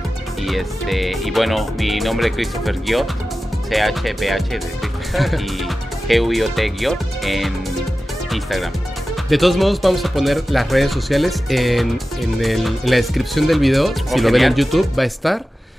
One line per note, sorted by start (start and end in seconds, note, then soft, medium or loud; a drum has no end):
0.05 0.09 F4 medium
0.05 0.26 C5 loud
0.05 kick loud
0.05 cross-stick medium
0.05 closed hi-hat medium
0.16 0.22 F1 medium
0.16 0.22 F#5 loud
0.16 closed hi-hat medium
0.26 0.33 F1 loud
0.26 0.31 F4 medium
0.26 clap soft
0.26 open hi-hat loud
0.37 0.43 F1 medium
0.37 0.58 C5 loud
0.37 cross-stick soft
0.37 closed hi-hat medium
0.48 kick loud
0.48 clap loud
0.48 closed hi-hat medium
0.59 0.65 F1 medium
0.59 0.66 G#4 medium
0.59 cross-stick medium
0.59 closed hi-hat medium
0.70 0.76 F1 loud
0.70 0.98 A#4 loud
0.70 open hi-hat medium
0.81 0.87 F1 medium
0.81 0.90 F4 loud
0.81 closed hi-hat medium
0.92 1.02 F4 medium
0.92 kick loud
0.92 cross-stick soft
0.92 closed hi-hat medium
1.03 1.09 F1 medium
1.03 closed hi-hat medium
1.13 1.20 F1 loud
1.13 1.20 G#4 medium
1.13 1.34 G#4 loud
1.13 cross-stick medium
1.13 open hi-hat loud
1.24 1.30 F1 medium
1.24 1.35 F4 medium
1.24 closed hi-hat medium
1.35 1.45 F5 loud
1.35 clap loud
1.35 closed hi-hat medium
1.46 1.52 F2 medium
1.46 1.56 F4 medium
1.46 cross-stick soft
1.46 clap soft
1.46 closed hi-hat medium
1.57 1.63 F1 loud
1.57 1.64 F5 loud
1.57 open hi-hat medium
1.68 1.74 F1 medium
1.68 1.72 F4 medium
1.68 cross-stick medium
1.68 closed hi-hat medium
1.79 1.86 C4 medium
1.79 1.83 F4 medium
1.79 1.99 A#4 loud
1.79 kick loud
1.79 closed hi-hat medium
1.79 maracas medium
1.89 1.96 F1 medium
1.89 1.96 C4 medium
1.89 1.96 F#5 loud
1.89 cross-stick soft
1.89 closed hi-hat medium
1.89 maracas soft
2.00 2.06 F1 loud
2.00 2.05 F4 medium
2.00 clap soft
2.00 open hi-hat loud
2.00 ride medium
2.00 maracas loud
2.11 2.17 F1 medium
2.11 2.32 A#4 loud
2.11 cross-stick medium
2.11 closed hi-hat medium
2.11 maracas soft
2.22 kick loud
2.22 clap loud
2.22 closed hi-hat medium
2.22 maracas medium
2.33 2.39 F1 medium
2.33 2.40 G#4 medium
2.33 closed hi-hat medium
2.33 maracas soft
2.44 2.50 F1 loud
2.44 2.72 G#4 medium
2.44 cross-stick soft
2.44 open hi-hat medium
2.44 ride medium
2.44 maracas medium
2.54 2.61 F1 medium
2.54 2.64 F4 loud
2.54 closed hi-hat medium
2.54 maracas soft
2.66 2.76 F4 medium
2.66 kick loud
2.66 cross-stick medium
2.66 closed hi-hat medium
2.66 maracas medium
2.76 2.83 F1 medium
2.76 closed hi-hat medium
2.87 2.93 F1 loud
2.87 3.08 C5 loud
2.87 open hi-hat loud
2.87 ride medium
2.87 maracas loud
2.98 3.04 F1 medium
2.98 3.05 F4 loud
2.98 cross-stick soft
2.98 closed hi-hat medium
2.98 maracas soft
3.09 3.13 F4 medium
3.09 kick loud
3.09 clap loud
3.09 closed hi-hat medium
3.09 maracas soft
3.20 3.26 F2 medium
3.20 3.81 F4 loud
3.20 3.27 F#5 loud
3.20 cross-stick medium
3.20 closed hi-hat medium
3.31 3.37 F1 loud
3.31 3.35 F4 medium
3.31 open hi-hat loud
3.31 ride medium
3.31 maracas medium
3.41 3.48 F1 medium
3.41 closed hi-hat medium
3.41 maracas soft
3.53 3.73 C5 loud
3.53 kick loud
3.53 cross-stick soft
3.53 closed hi-hat medium
3.53 maracas medium
3.63 3.70 F1 medium
3.63 3.70 G#4 medium
3.63 closed hi-hat medium
3.63 maracas soft
3.74 3.80 F1 loud
3.74 cross-stick medium
3.74 clap soft
3.74 open hi-hat loud
3.74 ride medium
3.74 maracas loud
3.84 3.91 F1 loud
3.84 3.95 F4 loud
3.84 4.06 C5 loud
3.84 closed hi-hat medium
3.84 maracas soft
3.96 4.06 F4 medium
3.96 kick loud
3.96 clap loud
3.96 closed hi-hat medium
3.96 maracas medium
4.06 4.13 F1 medium
4.06 cross-stick soft
4.06 closed hi-hat medium
4.06 maracas soft
4.18 4.24 F1 loud
4.18 4.45 A#4 loud
4.18 open hi-hat loud
4.18 ride medium
4.18 maracas medium
4.29 4.35 F1 medium
4.29 4.36 F4 loud
4.29 cross-stick medium
4.29 closed hi-hat medium
4.29 maracas soft
4.39 4.44 F4 medium
4.39 kick loud
4.39 closed hi-hat medium
4.39 maracas medium
4.50 4.56 F1 medium
4.50 4.57 F#5 loud
4.50 closed hi-hat medium
4.61 4.67 F1 loud
4.61 4.65 F4 medium
4.61 4.82 C5 loud
4.61 cross-stick soft
4.61 open hi-hat loud
4.61 ride medium
4.61 maracas loud
4.72 4.78 F1 medium
4.72 closed hi-hat medium
4.72 maracas soft
4.83 kick loud
4.83 cross-stick medium
4.83 clap loud
4.83 closed hi-hat medium
4.83 maracas medium
4.94 5.00 F2 medium
4.94 5.01 G#4 medium
4.94 clap soft
4.94 closed hi-hat medium
5.05 5.11 F1 loud
5.05 open hi-hat loud
5.05 ride medium
5.05 maracas medium
5.16 5.22 F1 medium
5.16 5.25 F4 loud
5.16 cross-stick soft
5.16 closed hi-hat medium
5.16 maracas soft
5.26 5.37 F4 medium
5.26 5.47 A#4 loud
5.26 kick loud
5.26 closed hi-hat medium
5.26 maracas medium
5.37 5.43 F1 medium
5.37 cross-stick medium
5.37 closed hi-hat medium
5.37 maracas soft
5.48 5.54 F1 loud
5.48 clap soft
5.48 open hi-hat loud
5.48 ride medium
5.48 maracas loud
5.59 5.65 F1 medium
5.59 5.66 F4 loud
5.59 5.80 A#4 loud
5.59 closed hi-hat medium
5.59 maracas soft
5.70 5.74 F4 medium
5.70 kick loud
5.70 cross-stick soft
5.70 clap loud
5.70 closed hi-hat medium
5.70 maracas medium
5.81 5.87 F1 medium
5.81 5.88 F#5 loud
5.81 closed hi-hat medium
5.81 maracas soft
5.92 5.98 F1 loud
5.92 5.96 F4 medium
5.92 6.19 G#4 loud
5.92 cross-stick medium
5.92 open hi-hat loud
5.92 ride medium
5.92 maracas loud
6.02 6.09 F1 medium
6.02 closed hi-hat medium
6.02 maracas soft
6.13 kick loud
6.13 closed hi-hat medium
6.13 maracas medium
6.24 6.30 F1 medium
6.24 6.31 G#4 medium
6.24 cross-stick soft
6.24 closed hi-hat medium
6.35 6.41 F1 loud
6.35 6.56 C5 loud
6.35 open hi-hat loud
6.35 ride medium
6.35 maracas loud
6.46 6.52 F1 medium
6.46 6.56 F4 loud
6.46 cross-stick medium
6.46 closed hi-hat medium
6.46 maracas soft
6.57 6.67 F4 medium
6.57 kick loud
6.57 clap loud
6.57 closed hi-hat medium
6.57 maracas medium
6.68 6.74 F2 medium
6.68 closed hi-hat medium
6.78 6.85 F1 loud
6.78 cross-stick soft
6.78 open hi-hat loud
6.78 ride medium
6.78 maracas medium
6.89 6.96 F1 medium
6.89 6.96 F4 loud
6.89 closed hi-hat medium
6.89 maracas soft
7.00 7.05 F4 medium
7.00 7.21 C5 loud
7.00 kick loud
7.00 cross-stick medium
7.00 closed hi-hat medium
7.00 maracas medium
7.11 7.17 F1 medium
7.11 7.18 F#5 loud
7.11 closed hi-hat medium
7.11 maracas soft
7.22 7.28 F1 loud
7.22 7.26 F4 medium
7.22 clap soft
7.22 open hi-hat loud
7.22 ride medium
7.22 maracas medium
7.33 7.39 F1 loud
7.33 7.54 C5 loud
7.33 cross-stick soft
7.33 closed hi-hat medium
7.33 maracas soft
7.44 kick loud
7.44 clap loud
7.44 closed hi-hat medium
7.44 maracas medium
7.55 7.61 F1 medium
7.55 7.62 G#4 medium
7.55 cross-stick medium
7.55 closed hi-hat soft
7.55 maracas soft
7.65 7.72 F1 loud
7.65 7.93 C5 loud
7.65 open hi-hat loud
7.65 ride medium
7.65 maracas loud
7.76 7.83 F1 medium
7.76 7.86 F4 loud
7.76 closed hi-hat medium
7.76 maracas soft
7.87 7.98 F4 medium
7.87 kick loud
7.87 cross-stick soft
7.87 closed hi-hat medium
7.87 maracas medium
7.98 8.04 F1 medium
7.98 closed hi-hat medium
8.09 8.15 F1 loud
8.09 8.16 G#4 medium
8.09 8.30 D#5 loud
8.09 cross-stick medium
8.09 open hi-hat loud
8.09 ride medium
8.09 maracas loud
8.20 8.26 F1 medium
8.20 8.24 F4 loud
8.20 closed hi-hat medium
8.20 maracas soft
8.30 8.35 F#4 loud
8.30 kick loud
8.30 clap loud
8.30 closed hi-hat medium
8.30 maracas medium
8.42 8.48 F1 medium
8.42 8.49 D#4 medium
8.42 cross-stick soft
8.42 clap soft
8.42 closed hi-hat soft
8.52 8.59 D#1 loud
8.52 8.63 F4 loud
8.52 open hi-hat loud
8.52 ride medium
8.52 maracas medium
8.63 8.70 F1 medium
8.63 cross-stick medium
8.63 closed hi-hat medium
8.63 maracas soft
8.74 8.81 C4 medium
8.74 8.78 F4 medium
8.74 8.95 A#4 loud
8.74 kick loud
8.74 closed hi-hat medium
8.74 maracas medium
8.85 8.91 F1 medium
8.85 8.92 C4 medium
8.85 8.92 F#5 loud
8.85 cross-stick soft
8.85 closed hi-hat medium
8.85 maracas soft
8.96 9.02 F1 loud
8.96 9.00 F4 medium
8.96 clap soft
8.96 open hi-hat loud
8.96 ride medium
8.96 maracas loud
9.07 9.13 F1 loud
9.07 9.28 A#4 loud
9.07 cross-stick medium
9.07 closed hi-hat soft
9.07 maracas soft
9.18 kick loud
9.18 clap loud
9.18 closed hi-hat medium
9.18 maracas soft
9.29 9.35 F1 medium
9.29 9.36 G#4 medium
9.29 closed hi-hat soft
9.29 maracas soft
9.39 9.46 F1 loud
9.39 9.46 A#3 medium
9.39 9.67 G#4 loud
9.39 cross-stick soft
9.39 open hi-hat medium
9.39 ride medium
9.39 maracas loud
9.50 9.56 F1 medium
9.50 9.57 A#3 medium
9.50 9.60 F4 loud
9.50 closed hi-hat medium
9.50 maracas soft
9.61 9.72 F4 medium
9.61 kick loud
9.61 cross-stick medium
9.61 closed hi-hat medium
9.61 maracas medium
9.72 9.78 F1 medium
9.72 closed hi-hat medium
9.83 9.89 F1 loud
9.83 10.04 C5 loud
9.83 open hi-hat loud
9.83 ride medium
9.83 maracas medium
9.94 10.00 F1 medium
9.94 10.01 F3 medium
9.94 10.01 F4 loud
9.94 cross-stick soft
9.94 closed hi-hat medium
9.94 maracas soft
10.05 10.12 F3 medium
10.05 10.09 F4 medium
10.05 kick loud
10.05 clap loud
10.05 closed hi-hat medium
10.05 maracas medium
10.16 10.22 F2 medium
10.16 10.22 F#5 loud
10.16 cross-stick medium
10.16 closed hi-hat medium
10.26 10.33 F1 loud
10.26 10.31 F4 medium
10.26 open hi-hat medium
10.26 ride medium
10.26 maracas medium
10.37 10.43 F1 medium
10.37 closed hi-hat medium
10.37 maracas soft
10.48 10.69 C5 loud
10.48 kick loud
10.48 cross-stick soft
10.48 closed hi-hat medium
10.48 maracas medium
10.59 10.65 F1 medium
10.59 10.66 G#4 medium
10.59 closed hi-hat medium
10.59 maracas soft
10.70 10.76 F1 loud
10.70 cross-stick medium
10.70 clap soft
10.70 open hi-hat loud
10.70 ride medium
10.70 maracas medium
10.81 10.87 F1 medium
10.81 10.90 F4 loud
10.81 11.02 C5 loud
10.81 closed hi-hat medium
10.81 maracas soft
10.92 kick loud
10.92 clap loud
10.92 closed hi-hat medium
10.92 maracas soft
11.03 11.09 F1 medium
11.03 cross-stick soft
11.03 closed hi-hat medium
11.03 maracas soft
11.13 11.19 F1 loud
11.13 11.41 A#4 loud
11.13 open hi-hat medium
11.13 ride medium
11.13 maracas medium
11.24 11.30 F1 medium
11.24 11.31 F4 loud
11.24 cross-stick medium
11.24 closed hi-hat medium
11.24 maracas soft
11.35 11.39 F4 medium
11.35 kick loud
11.35 closed hi-hat medium
11.35 maracas soft
11.46 11.52 F1 medium
11.46 11.53 F#5 loud
11.46 closed hi-hat medium
11.57 11.63 F1 loud
11.57 11.61 F4 medium
11.57 11.78 C5 loud
11.57 cross-stick soft
11.57 open hi-hat loud
11.57 ride medium
11.57 zap medium
11.57 maracas medium
11.67 11.74 F1 medium
11.67 closed hi-hat medium
11.67 maracas soft
11.78 kick loud
11.78 cross-stick medium
11.78 clap loud
11.78 closed hi-hat medium
11.78 maracas medium
11.89 11.96 F2 medium
11.89 11.96 G#4 medium
11.89 clap soft
11.89 closed hi-hat medium
12.00 12.06 F1 loud
12.00 open hi-hat medium
12.00 ride medium
12.00 maracas medium
12.11 12.17 F1 medium
12.11 12.21 F4 loud
12.11 cross-stick soft
12.11 closed hi-hat medium
12.11 maracas soft
12.22 12.32 F4 medium
12.22 12.43 C5 loud
12.22 kick loud
12.22 closed hi-hat medium
12.22 maracas soft
12.33 12.39 F1 medium
12.33 cross-stick medium
12.33 closed hi-hat medium
12.33 maracas soft
12.44 12.50 F1 loud
12.44 clap soft
12.44 open hi-hat loud
12.44 ride medium
12.44 maracas medium
12.55 12.61 F1 medium
12.55 12.62 F4 loud
12.55 12.76 C5 loud
12.55 closed hi-hat medium
12.55 maracas soft
12.65 12.70 F4 medium
12.65 kick loud
12.65 cross-stick soft
12.65 clap loud
12.65 closed hi-hat medium
12.65 maracas medium
12.76 12.83 F1 medium
12.76 12.83 F#5 loud
12.76 closed hi-hat medium
12.76 maracas soft
12.87 12.93 F1 loud
12.87 12.91 F4 medium
12.87 13.15 A#4 loud
12.87 cross-stick medium
12.87 open hi-hat medium
12.87 ride medium
12.87 maracas medium
12.98 13.04 F1 medium
12.98 closed hi-hat medium
12.98 maracas soft
13.09 kick loud
13.09 closed hi-hat medium
13.09 maracas medium
13.20 13.26 F1 medium
13.20 13.27 G#4 medium
13.20 cross-stick soft
13.20 closed hi-hat medium
13.31 13.37 F1 loud
13.31 13.52 C5 loud
13.31 open hi-hat loud
13.31 ride medium
13.31 maracas medium
13.42 13.48 F1 medium
13.42 13.51 F4 loud
13.42 cross-stick medium
13.42 closed hi-hat medium
13.42 maracas soft
13.53 13.63 F4 medium
13.53 kick loud
13.53 clap loud
13.53 closed hi-hat medium
13.53 maracas soft
13.63 13.70 F2 medium
13.63 closed hi-hat medium
13.74 13.80 F1 loud
13.74 cross-stick soft
13.74 open hi-hat medium
13.74 ride medium
13.74 maracas medium
13.85 13.91 F1 medium
13.85 13.92 F4 loud
13.85 closed hi-hat medium
13.85 maracas soft
13.95 14.00 F4 medium
13.95 14.17 C5 loud
13.95 kick loud
13.95 cross-stick medium
13.95 closed hi-hat medium
13.95 maracas medium
14.06 14.13 F1 medium
14.06 14.14 F#5 loud
14.06 closed hi-hat medium
14.06 maracas soft
14.18 14.24 F1 loud
14.18 14.22 F4 medium
14.18 clap soft
14.18 open hi-hat loud
14.18 ride medium
14.18 maracas loud
14.29 14.35 F1 loud
14.29 14.49 C5 loud
14.29 cross-stick soft
14.29 closed hi-hat medium
14.29 maracas soft
14.39 kick loud
14.39 clap loud
14.39 closed hi-hat medium
14.39 maracas medium
14.50 14.56 F1 medium
14.50 14.57 G#4 medium
14.50 cross-stick medium
14.50 closed hi-hat medium
14.50 maracas soft
14.61 14.67 F1 loud
14.61 14.89 A#4 loud
14.61 open hi-hat medium
14.61 ride medium
14.61 maracas medium
14.72 14.78 F1 medium
14.72 14.82 F4 loud
14.72 closed hi-hat medium
14.72 maracas soft
14.83 14.93 F4 medium
14.83 kick loud
14.83 cross-stick soft
14.83 closed hi-hat medium
14.83 maracas medium
14.94 14.99 F1 medium
14.94 closed hi-hat medium
14.94 maracas soft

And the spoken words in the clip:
Y este, y bueno, mi nombre es Christopher Guiot, C-H-P-H de Christopher y G-U-I-O-T Guiot en Instagram. De todos modos, vamos a poner las redes sociales en, en, el, en la descripción del video. si Oh, lo ven en YouTube, va a estar.